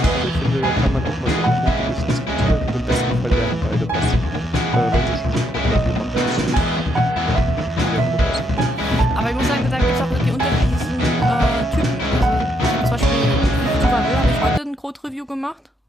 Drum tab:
CC |x---------------|----------------|----------------|----------------|
SD |------------o---|----o-------o---|------------o---|----o-------oooo|
T2 |----o--oo-----o-|----o--oo-----o-|----o--oo-----o-|----o--oo-------|
FT |o--o---o-o--o---|o--o---o-o--o---|o--o---o-o--o---|o--o---o-o------|
BD |o-------o-------|o-------o-------|o-------o-------|o-------o-------|

CC |x---------------|----------------|----------------|----------------|
SD |------------o---|----o-------o---|------------o---|----o-------o---|
T2 |----o--oo-----o-|----o--oo-----o-|----o--oo-----o-|----o--oo-----o-|
FT |o--o---o-o--o---|o--o---o-o--o---|o--o---o-o--o---|o--o---o-o--o---|
BD |o-------o-------|o-------o-------|o-------o-------|o-------o-------|

CC |x---------------|
SD |----o-----------|
T2 |--o---------o--o|
FT |o--o-o-oo--oo-oo|
BD |o---o---o---o---|